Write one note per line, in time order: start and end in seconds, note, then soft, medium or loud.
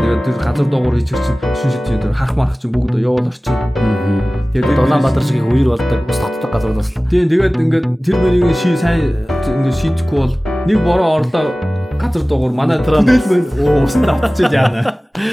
0.00 0.19 D2 loud
0.00 0.90 F#3 medium
0.00 0.90 D4 medium
0.00 0.90 E4 medium
0.00 0.91 C5 medium
0.41 0.52 D2 medium
0.55 0.78 D3 loud
0.84 1.07 D2 medium
1.13 1.36 C2 medium
1.13 1.29 F#3 medium
1.13 1.29 D4 medium
1.13 1.29 E4 medium
1.13 1.29 C5 medium
1.42 1.54 B1 loud
1.42 2.04 A3 medium
1.42 2.04 D4 medium
1.42 2.04 F#4 medium
1.42 2.04 B4 medium
1.86 1.98 A1 medium
2.01 2.23 A1 loud
2.30 2.53 B1 loud
2.74 2.85 B1 loud
2.88 3.11 B2 medium
3.17 3.29 B2 loud
3.46 3.58 B1 loud
3.46 3.62 A3 medium
3.46 3.62 D4 medium
3.46 3.62 F#4 medium
3.46 3.62 A4 loud
3.61 3.72 A#1 loud
3.75 3.87 A1 loud
3.75 4.37 G3 medium
3.75 4.37 C#4 medium
3.75 4.37 F#4 medium
3.75 4.37 B4 medium
4.19 4.31 A1 medium
4.34 4.56 A1 medium
4.63 4.85 D2 loud
4.63 5.56 F#3 loud
4.63 5.56 D4 medium
4.63 5.56 E4 medium
4.63 5.56 C5 loud
5.07 5.18 D2 loud
5.21 5.44 D3 loud
5.50 5.73 D2 loud
5.79 6.02 C2 medium
5.79 5.95 F#3 medium
5.79 5.95 D4 medium
5.79 5.95 E4 medium
5.79 5.95 B4 loud
6.08 6.20 B1 loud
6.08 6.70 A3 medium
6.08 6.70 D4 medium
6.08 6.70 F#4 medium
6.08 6.70 B4 loud
6.52 6.64 A1 medium
6.67 6.89 A1 medium
6.96 7.18 B1 loud
7.40 7.51 B1 loud
7.54 7.77 B2 loud
7.83 7.95 B2 loud
8.12 8.24 B1 medium
8.12 8.28 A3 medium
8.12 8.28 D4 medium
8.12 8.28 F#4 medium
8.12 8.28 B4 medium
8.27 8.38 A#1 medium
8.41 8.53 A1 loud
8.41 9.03 G3 medium
8.41 9.03 C#4 medium
8.41 9.03 F#4 medium
8.41 8.49 A#4 medium
8.49 9.06 B4 medium
8.85 8.96 A1 medium
9.00 9.22 A1 medium
9.29 9.51 E1 loud
9.29 10.22 G3 medium
9.29 10.22 E4 medium
9.29 10.22 F#4 medium
9.29 10.23 D5 loud
9.73 9.84 E1 loud
9.87 10.10 E2 medium
10.16 10.47 E1 loud
10.45 10.68 C2 medium
10.45 10.61 G3 medium
10.45 10.61 E4 medium
10.45 10.61 F#4 medium
10.45 10.61 D5 medium
10.75 10.97 B1 loud
10.75 11.05 A3 medium
10.75 11.05 D4 medium
10.75 11.05 F#4 medium
10.75 11.06 B4 medium
11.18 11.30 B2 medium
11.33 11.94 A3 medium
11.33 11.94 D4 medium
11.33 11.94 F#4 medium
11.33 11.95 B4 medium
11.62 11.84 F#2 medium
11.91 12.14 D2 medium
12.20 12.43 D2 medium
12.78 13.01 A#1 medium
12.78 12.94 A3 medium
12.78 12.94 D4 medium
12.78 12.94 F#4 medium
12.78 12.94 B4 medium
13.07 13.19 A1 medium
13.07 13.38 G3 medium
13.07 13.38 C#4 medium
13.07 13.38 F#4 medium
13.07 13.38 B4 medium
13.51 13.63 B1 medium
13.66 13.88 A1 medium
13.66 13.95 G3 medium
13.66 13.95 C#4 medium
13.66 13.95 F#4 medium
13.66 13.95 B4 medium
13.95 14.40 D2 medium
13.95 14.73 F#3 medium
13.95 14.73 D4 medium
13.95 14.73 E4 medium
13.95 14.73 C5 medium
14.53 14.73 A2 medium